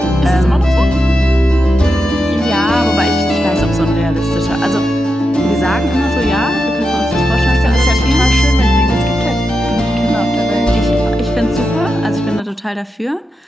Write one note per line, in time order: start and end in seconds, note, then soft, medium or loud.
0.00 0.88 C2 medium
0.00 0.32 C3 medium
0.00 0.32 E3 medium
0.00 1.80 E3 medium
0.00 0.29 G3 medium
0.00 0.30 C4 medium
0.00 5.30 E4 medium
0.00 0.31 E4 medium
0.00 0.31 C5 medium
0.00 1.78 C5 medium
0.00 0.34 G5 medium
0.00 1.79 G5 medium
0.31 0.60 G3 medium
0.31 0.61 C4 medium
0.31 0.62 E4 medium
0.31 0.92 E4 medium
0.31 0.62 C5 medium
0.61 0.76 G3 medium
0.61 0.76 C4 medium
0.61 1.81 C4 medium
0.61 0.76 E4 medium
0.61 0.75 C5 medium
0.61 0.90 E5 medium
0.76 0.90 G3 soft
0.76 0.91 C4 soft
0.76 0.91 E4 soft
0.76 0.91 C5 medium
0.91 1.76 C2 medium
0.91 1.21 C3 medium
0.91 1.21 E3 medium
0.91 1.19 G3 medium
0.91 1.20 C4 medium
0.91 1.06 D4 medium
0.91 1.21 E4 medium
0.91 1.21 C5 medium
0.91 1.55 E5 medium
1.07 1.49 E4 soft
1.20 1.49 G3 medium
1.20 1.50 C4 medium
1.20 1.50 E4 medium
1.20 1.87 G4 medium
1.20 1.51 C5 medium
1.50 1.65 G3 medium
1.50 1.64 C4 medium
1.50 1.86 E4 medium
1.50 1.64 E4 medium
1.50 1.63 C5 medium
1.64 1.79 G3 soft
1.64 1.79 C4 soft
1.64 1.79 E4 soft
1.64 1.80 C5 soft
1.79 2.65 E2 medium
1.79 2.09 E3 medium
1.79 2.08 G#3 medium
1.79 2.38 B3 medium
1.79 2.09 D4 medium
1.79 2.09 E4 medium
1.79 2.10 B4 medium
1.79 2.36 D5 medium
1.79 3.56 D5 medium
1.79 3.56 G#5 medium
2.09 2.36 G#3 medium
2.09 2.67 D4 medium
2.09 2.37 D4 medium
2.09 2.38 E4 medium
2.09 2.39 B4 medium
2.38 2.53 G#3 medium
2.38 3.64 B3 medium
2.38 2.53 D4 medium
2.38 2.52 E4 medium
2.38 2.51 B4 medium
2.38 2.67 F#5 medium
2.52 2.68 D4 soft
2.52 2.68 E4 soft
2.52 2.68 B4 medium
2.67 3.54 E2 medium
2.67 2.98 E3 medium
2.67 2.97 G#3 medium
2.67 3.27 D4 medium
2.67 2.97 D4 medium
2.67 2.98 E4 medium
2.67 2.99 B4 medium
2.67 3.31 F#5 loud
2.98 3.25 G#3 medium
2.98 3.26 D4 medium
2.98 3.27 E4 medium
2.98 3.64 G#4 medium
2.98 3.28 B4 medium
3.27 3.42 G#3 medium
3.27 3.43 D4 medium
3.27 3.64 D4 medium
3.27 3.41 E4 medium
3.27 3.40 B4 medium
3.27 3.88 E5 medium
3.41 3.57 D4 soft
3.41 3.56 E4 soft
3.41 3.57 B4 soft
3.56 4.43 A1 medium
3.56 3.86 A2 medium
3.56 3.86 E3 medium
3.56 5.35 E3 medium
3.56 3.84 A3 medium
3.56 3.86 C#4 medium
3.56 3.86 E4 medium
3.56 3.87 A4 medium
3.56 5.33 C#5 medium
3.56 8.85 A5 medium
3.86 4.15 A3 medium
3.86 4.16 C#4 medium
3.86 4.46 C#4 medium
3.86 4.16 E4 medium
3.86 4.17 A4 medium
4.16 4.31 A3 medium
4.16 5.41 A3 medium
4.16 4.31 C#4 medium
4.16 4.30 E4 medium
4.16 4.29 A4 medium
4.16 4.45 C#5 medium
4.30 4.44 A3 soft
4.30 4.44 C#4 medium
4.30 4.45 E4 soft
4.30 4.45 A4 medium
4.45 5.32 A1 medium
4.45 4.75 A2 medium
4.45 4.75 E3 medium
4.45 4.73 A3 medium
4.45 4.74 C#4 medium
4.45 5.05 C#4 medium
4.45 4.75 E4 medium
4.45 4.75 A4 medium
4.45 5.10 C#5 medium
4.74 5.03 A3 medium
4.74 5.03 C#4 medium
4.74 5.05 E4 medium
4.74 5.41 A4 medium
4.74 5.06 A4 medium
5.04 5.20 A3 medium
5.04 5.19 C#4 medium
5.04 5.41 C#4 medium
5.04 5.18 E4 medium
5.04 5.18 A4 medium
5.19 5.33 A3 soft
5.19 5.34 C#4 soft
5.19 5.35 E4 soft
5.19 5.34 A4 soft
5.34 6.20 D2 medium
5.34 5.64 D3 medium
5.34 5.94 F3 medium
5.34 5.63 A3 medium
5.34 5.63 D4 medium
5.34 5.64 F4 medium
5.34 11.52 F4 medium
5.34 5.64 A4 medium
5.34 7.11 D5 medium
5.34 5.96 F5 medium
5.64 5.92 A3 medium
5.64 6.23 A3 medium
5.64 5.93 D4 medium
5.64 5.93 F4 medium
5.64 5.95 A4 medium
5.93 7.11 F3 soft
5.93 6.08 A3 medium
5.93 6.08 D4 medium
5.93 6.07 F4 medium
5.93 6.06 A4 medium
5.93 6.24 A5 medium
6.07 6.21 D4 soft
6.07 6.22 F4 soft
6.07 6.22 A4 medium
6.21 7.09 D2 medium
6.21 6.52 D3 medium
6.21 6.49 A3 medium
6.21 6.81 A3 medium
6.21 6.51 D4 medium
6.21 6.51 F4 medium
6.21 6.52 A4 medium
6.21 6.79 A5 loud
6.51 6.79 A3 medium
6.51 6.80 D4 medium
6.51 7.18 D4 medium
6.51 6.82 F4 medium
6.51 6.82 A4 medium
6.80 6.96 A3 medium
6.80 7.18 A3 medium
6.80 6.97 D4 medium
6.80 6.97 F4 medium
6.80 6.95 A4 medium
6.80 7.11 G5 medium
6.97 7.12 D4 soft
6.97 7.11 F4 soft
6.97 7.11 A4 soft
7.11 7.97 C2 medium
7.11 7.41 C3 medium
7.11 7.41 F3 medium
7.11 7.69 F3 medium
7.11 7.39 A3 medium
7.11 7.40 C4 medium
7.11 7.40 F4 medium
7.11 7.41 A4 medium
7.11 8.88 C5 medium
7.11 7.67 A5 loud
7.40 7.68 A3 medium
7.40 7.99 A3 medium
7.40 7.69 C4 medium
7.40 7.69 F4 medium
7.40 7.70 A4 medium
7.69 8.87 F3 medium
7.69 7.85 A3 medium
7.69 7.85 C4 medium
7.69 7.84 F4 medium
7.69 7.83 A4 medium
7.69 8.00 C6 medium
7.84 7.99 A3 soft
7.84 8.00 C4 medium
7.84 8.00 F4 medium
7.84 8.00 A4 soft
8.00 8.85 C2 medium
8.00 8.30 C3 medium
8.00 8.30 F3 medium
8.00 8.60 A3 medium
8.00 8.28 A3 medium
8.00 8.29 C4 medium
8.00 8.29 F4 medium
8.00 8.30 A4 medium
8.00 8.57 C6 loud
8.29 8.57 A3 medium
8.29 8.95 C4 medium
8.29 8.58 C4 medium
8.29 8.59 F4 medium
8.29 8.60 A4 medium
8.58 8.73 G3 medium
8.58 8.74 A3 medium
8.58 8.74 C4 medium
8.58 8.73 F4 medium
8.58 8.72 A4 medium
8.58 8.91 A5 medium
8.73 8.95 A3 soft
8.73 8.88 A3 soft
8.73 8.89 C4 soft
8.73 8.88 F4 soft
8.73 8.89 A4 soft
8.88 9.74 A#1 medium
8.88 9.18 A#2 medium
8.88 9.18 F3 medium
8.88 9.47 F3 medium
8.88 9.17 A#3 medium
8.88 9.18 D4 medium
8.88 9.19 F4 medium
8.88 9.19 A#4 medium
8.88 11.52 D5 medium
8.88 9.51 F5 medium
8.88 10.65 A#5 medium
9.18 9.46 A#3 medium
9.18 9.76 A#3 medium
9.18 9.47 D4 medium
9.18 9.48 F4 medium
9.18 9.49 A#4 medium
9.47 10.65 F3 medium
9.47 9.63 A#3 medium
9.47 9.63 D4 medium
9.47 9.63 F4 medium
9.47 9.62 A#4 medium
9.47 9.80 G5 medium
9.63 9.78 A#3 soft
9.63 9.78 D4 soft
9.63 9.78 F4 medium
9.63 9.78 A#4 medium
9.77 10.62 A#1 medium
9.77 10.08 A#2 medium
9.77 10.08 F3 medium
9.77 10.35 A#3 medium
9.77 10.06 A#3 medium
9.77 10.06 D4 medium
9.77 10.07 F4 medium
9.77 10.08 A#4 medium
9.77 11.56 F5 medium
10.07 10.36 A#3 medium
10.07 10.73 D4 medium
10.07 10.36 D4 medium
10.07 10.37 F4 medium
10.07 10.38 A#4 medium
10.36 10.72 A#3 medium
10.36 10.52 A#3 medium
10.36 10.52 D4 medium
10.36 10.51 F4 medium
10.36 10.50 A#4 medium
10.51 10.67 A#3 soft
10.51 10.66 D4 soft
10.51 10.67 F4 soft
10.51 10.67 A#4 medium
10.66 11.51 A1 medium
10.66 10.96 A2 medium
10.66 10.97 D3 medium
10.66 11.24 F3 medium
10.66 10.96 A3 medium
10.66 10.97 D4 medium
10.66 10.97 F4 medium
10.66 10.97 A4 medium
10.66 11.54 A5 medium
10.96 11.62 A3 medium
10.96 11.25 A3 medium
10.96 11.26 D4 medium
10.96 11.26 F4 medium
10.96 11.28 A4 medium
11.26 11.56 F3 medium
11.26 11.41 A3 medium
11.26 11.41 D4 medium
11.26 11.42 F4 medium
11.26 11.40 A4 medium
11.41 11.55 A3 medium
11.41 11.57 D4 medium
11.41 11.57 F4 medium
11.41 11.56 A4 medium
11.55 12.40 A1 medium
11.55 11.85 A2 medium
11.55 12.40 E3 medium
11.55 11.86 E3 medium
11.55 11.85 A3 medium
11.55 11.86 C#4 medium
11.55 12.40 E4 medium
11.55 11.86 E4 medium
11.55 11.86 A4 medium
11.55 12.40 C#5 medium
11.55 12.40 A5 medium
11.85 12.14 A3 medium
11.85 12.40 C#4 medium
11.85 12.15 C#4 medium
11.85 12.15 E4 medium
11.89 12.17 A4 medium
12.15 12.40 A3 medium
12.15 12.30 A3 medium
12.15 12.30 C#4 medium
12.15 12.29 E4 medium
12.15 12.28 A4 medium
12.29 12.40 A3 soft
12.29 12.40 C#4 soft
12.29 12.40 E4 soft
12.29 12.40 A4 medium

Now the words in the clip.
es Ähm, immer noch so? Ja, wobei ich nicht weiß, ob so ein realistischer. Also wir sagen immer so, ja, wir könnten uns das vorstellen Ich finde das ja total schön, weil ich denke, es gibt halt genug Kinder auf der Welt. Ich, ich finde es super, also ich bin da total dafür.